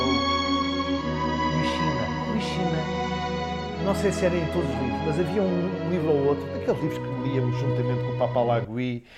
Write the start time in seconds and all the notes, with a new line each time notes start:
Already playing: E2 F#3 C#4 C#5 C#6
0.10 B3
0.56 C#4
0.99 D#2 F#3 B3 D#4 B5
1.48 D#4
1.93 B3
2.38 D#3 F#3 B3 F#4 B4 F#5
2.84 F#3
3.31 G#3
3.77 E2 E3 C#4 E4 G#4 E5
4.73 G#3 G#5
5.22 F#2 F#3 A#4 F#5
5.47 D#3 D#5
5.71 E3 E5
5.97 D#3 D#5
6.21 C#3 C#5
6.73 B1 B2 F#3 D#4 B4
8.29 G#3